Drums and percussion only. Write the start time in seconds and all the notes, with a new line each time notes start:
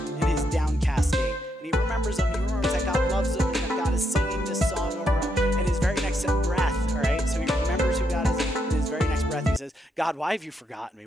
0.06 closed hi-hat, maracas
0.22 kick, closed hi-hat, maracas
0.37 high timbale, maracas
0.51 closed hi-hat, maracas
0.67 closed hi-hat, maracas
0.82 kick, closed hi-hat, maracas
0.97 kick, high timbale, maracas
1.13 kick, snare
1.73 kick, closed hi-hat, maracas
1.88 maracas
2.03 closed hi-hat, maracas
2.18 kick, maracas
2.34 cross-stick, closed hi-hat, maracas
2.48 maracas
2.64 kick, snare, clap, closed hi-hat
2.79 maracas
2.93 kick, closed hi-hat, maracas
3.09 closed hi-hat, maracas
3.24 closed hi-hat, maracas
3.40 kick, maracas
3.55 cross-stick, snare, clap, closed hi-hat, maracas
3.70 maracas
3.85 closed hi-hat, maracas
4.00 maracas
4.16 kick, closed hi-hat, maracas
4.31 maracas
4.46 closed hi-hat, maracas
4.61 kick, maracas
4.76 cross-stick, closed hi-hat, maracas
4.91 maracas
5.06 kick, closed hi-hat
5.22 high timbale, maracas
5.36 closed hi-hat, maracas
5.52 closed hi-hat, maracas
5.67 kick, closed hi-hat, maracas
5.82 kick, maracas
5.97 cross-stick, snare, clap, closed hi-hat, maracas
6.13 maracas
6.28 closed hi-hat, maracas
6.43 maracas
6.58 kick, closed hi-hat, maracas
6.74 maracas
6.88 closed hi-hat, maracas
7.03 kick, maracas
7.19 cross-stick, closed hi-hat, maracas
7.34 maracas
7.48 kick, snare, clap, closed hi-hat
7.65 maracas
7.79 kick, closed hi-hat, maracas
7.95 closed hi-hat, maracas
8.10 closed hi-hat, maracas
8.25 kick, maracas
8.39 cross-stick, snare, clap, closed hi-hat, maracas
8.56 maracas
8.70 closed hi-hat, maracas
8.86 maracas
9.01 kick, closed hi-hat, maracas
9.16 maracas
9.31 closed hi-hat, maracas
9.46 kick, maracas